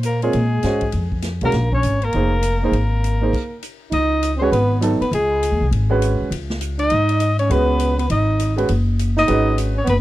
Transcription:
Already playing: A#2
0.03 A#3 A#4, hi-hat pedal, ride
0.22 G#3 C4 F4 G#4 A#4 C#5, ride
0.33 A#2, ride
0.63 G#2 C#4 F#4 C5 D#5, snare, hi-hat pedal, ride
0.81 kick, ride
0.92 F2, ride
1.12 kick
1.22 snare, hi-hat pedal, ride
1.41 B1 G#3 A#3 C#4 F#4 A#4, kick, ride
1.52 A#1, snare, ride
1.72 C#4 C#5, kick
1.83 G#1, hi-hat pedal, ride
2.02 A#3 A#4, ride
2.13 F1 A#3 D#4 G#4 C5, ride
2.42 hi-hat pedal, ride
2.63 A#3 D#4 G#4 A#4 C5
2.72 G#1, ride
3.04 hi-hat pedal, ride
3.21 A#3 D#4 G#4 C5
3.33 kick, crash, ride
3.62 hi-hat pedal, ride
3.91 C#2 D#4 D#5, ride
4.23 hi-hat pedal, ride
4.36 C4 C#4 C5
4.41 G#3 C#4 F#4 B4 C#5
4.52 G#1 B3 B4, ride
4.81 F#3 B3 D#4 A4, hi-hat pedal, ride
5.00 B3 B4, muted upright bass stroke, ride
5.11 C#2 G#3 G#4, ride
5.43 hi-hat pedal, ride
5.52 D#2
5.61 C2
5.71 G#1, ride
5.90 G#3 C#4 F#4 B4
6.02 hi-hat pedal, ride
6.21 muted upright bass stroke
6.31 C#2, ride
6.50 snare
6.61 hi-hat pedal, ride
6.79 D#4 D#5, ride
6.90 G#2, ride
7.09 ride
7.20 hi-hat pedal, ride
7.39 C#4 C#5, ride
7.50 C#2 G#3 B3 C#4 F#4 B4, ride
7.79 hi-hat pedal, ride
7.98 B3 B4, ride
8.10 G#1 D#4 D#5, ride
8.39 hi-hat pedal, ride
8.56 G#3 C#4 F#4 B4, ride
8.69 F#1, ride
8.99 hi-hat pedal, ride
9.17 D#4 D#5, snare
9.28 G#1 G#3 C#4 F#4 B4, ride
9.58 hi-hat pedal, ride
9.75 C#4 C#5
9.84 F#1 B3, ride
9.89 B4

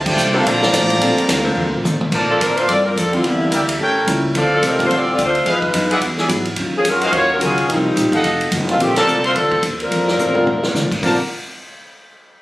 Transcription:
Already playing: D2
0.05 A3 D4 F4 G4 C5 D5 G5, kick, crash
0.16 C2 A#3 D4 A4 C5, hi-hat pedal
0.33 D3 A3 A#3 C4 D4 F4 G4 A4 A#4 C5 F5
0.44 A#1 D3 F3 A#3 D4 F4 A4 C5 D5 A#5, kick, ride
0.63 snare
0.72 A1 A#3 D4 A4 C5, kick, snare, hi-hat pedal, ride
0.90 ride
1.00 A#1 G3 A3 A#3 C4 D4 F4 A4 C5, kick, ride
1.17 muted upright bass stroke, ride
1.28 D2 A#3 D4 A4 C5, kick, snare, hi-hat pedal, ride
1.44 D3 A#3 C4 A#4
1.55 F2 A#3 D4 A4 C5, mid tom
1.64 D2
1.73 A#1
1.84 A2 A#3 D4 A4 C5, hi-hat pedal, mid tom
2.01 mid tom
2.11 A#2 A#3 D4 A4 A#4 C5 D5 A5, kick, crash
2.29 F3 C4 D4 A4
2.39 A2 F3 A#3 C4 D4 A4 A#4 C5, kick, hi-hat pedal, ride
2.57 A3 D4 F4 C5, ride
2.66 G2 A#3 C4 D4 F4 A4 C5 D5, kick, ride
2.85 F3 C4 D4 A#4
2.95 F2 F3 A#3 C4 D4 A4 C5, kick, hi-hat pedal, ride
3.12 D3 G3 A3 C4 D4 E4 F4, ride
3.22 E2 E3 A#3 D4 G4, kick, ride
3.26 G3 E4
3.51 D2 E3 A#3 D4 G4 A#4 D5 E5 G5, kick, hi-hat pedal, ride
3.69 ride
3.78 A1 A3 C#4 G4 A4 A#4 C#5 G5, kick
4.06 C#2 G3 A3 A#3 C#4 E4 G4 A#4, kick, hi-hat pedal, ride
4.33 D2 D3 A3 C4 F4 A4 C5 D5 F5, kick, ride
4.53 F3 C4 D4 A4
4.62 C2 D3 A3 C4 F4, kick, snare, hi-hat pedal, ride
4.66 G3 C4 D#4 A#4
4.78 D3 G3 C4 F4, kick, ride
4.85 A3 D4 F4 C5
4.90 A1 D3 A3 C4 F4, kick, ride
4.95 C4 F4 A4 D5
5.13 C4 F4 A4 D5
5.17 D2 D3 A3 C4 F4, kick, hi-hat pedal, ride
5.24 A3 D4 F4 C5
5.35 ride
5.45 F2 F3 B3 D#4 G#4 B4 D#5 F5, kick, ride
5.49 G#3 D#4 F4 B4
5.62 kick
5.73 F#2 F3 B3 D#4 G#4, kick, hi-hat pedal, ride
5.90 G#4 D5 E5 F#5, ride
6.00 E2 E3 D4 F#4 G#4, kick, ride
6.18 G#4 D5 E5 G#5, snare
6.28 G#2 E3 F#3 B3 D4 E4 F#4 G#4, kick, hi-hat pedal, ride
6.45 ride
6.56 D#2 D#3 F#3 C#4, kick, ride
6.60 F4
6.74 F3 A#3 C#4 G#4, muted upright bass stroke
6.84 F#2 D#3 F#3 C#4 F4 A#4, kick, hi-hat pedal, ride
6.88 F#3 C#4
7.01 F#4 C#5 D#5 F5, ride
7.05 G#3 C#4 F4 C5
7.12 D#2 D#3 F#3 C#4 F4, kick, ride
7.16 A#3 F4 F#4 C#5
7.33 F#3 C#4 F4 A#4
7.39 C#2 D#3 F#3 G#3 C#4 F4 F#4, kick, hi-hat pedal, ride
7.44 F#3 C#4 F4 G#4
7.58 ride
7.66 C2 C3 F3 G3 A#3 D#4 G4, kick, ride
7.72 G3 A#3 C4 D#4
7.94 A#1 C3 G3 A#3 D#4, kick, hi-hat pedal, ride
8.12 A4 D#5 F5 F#5, kick, ride
8.22 F1 F3 A3 D#4 F#4, kick, ride
8.41 ride
8.51 F#1 F3 A3 D#4 F#4, kick, hi-hat pedal, ride
8.69 A3 C4 D#4 F4, ride
8.78 A#1 D3 D#3 G3 A3 A#3 C4 D4 F4 G4 A4 C5, kick, ride
8.96 F3 C4 D4 A4 A#4 C5 D5 A5, snare, ride
9.06 C2 A#3 D4 A4 C5, hi-hat pedal
9.24 A3 D4 F4 A#4 C5 D5 C6, ride
9.34 D2 F3 A#3 C4 D4 A4 C5, kick, ride
9.52 kick
9.62 D#2 A#3 D4 A4 C5, kick, hi-hat pedal, ride
9.80 F3 C4 D4 A#4, ride
9.90 F2 A#3 D4 A4 C5, kick, ride
10.08 snare
10.18 A2 A#3 D4 A4 C5, floor tom, hi-hat pedal
10.34 D3 G3 C4 F4, floor tom
10.45 A#2 A#3 D4 A4, floor tom
10.50 C5
10.63 snare
10.74 D3 A#3 D4 A4 C5, snare, hi-hat pedal
10.84 A#2
10.92 A2, kick, crash
11.02 A#1 D3 F3 G3 A#3 C4 D4 F4 A4 A#4 C5 D5 A5, kick, open hi-hat

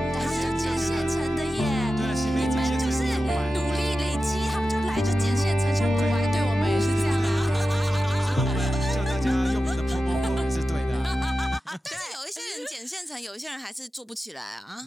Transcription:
Already playing: F1 F2 A3 D4 A4 E5
0.30 E4
0.76 G4
1.56 D2 A3
1.60 F4
2.01 C4
2.42 A3 A4
2.86 G4
3.28 D4 F4 A4 F5
4.13 A3 A4
4.54 A3
4.96 G1 G2 A#3 G4
5.37 D4
5.80 A#3 A#4
6.24 A4
6.63 E4 G4 G5
7.48 D4 A#4
7.95 A4
8.35 C2 D4 G4
9.23 C4
10.14 G4 E5
11.01 G5

